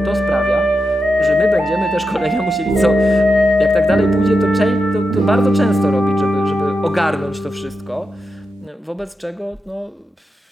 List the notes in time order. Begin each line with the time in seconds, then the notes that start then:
Already playing: C2 D#4 G4 A4 C5 D5
1.02 D#5
1.59 A5
2.17 F5
2.66 C2 D#4
2.70 G4 A4
2.75 C5 D#5
3.89 G2 D4
3.94 E4 G4
3.98 A4 A#4
5.10 G2 D4
5.15 E4 G4
5.19 G4 A#4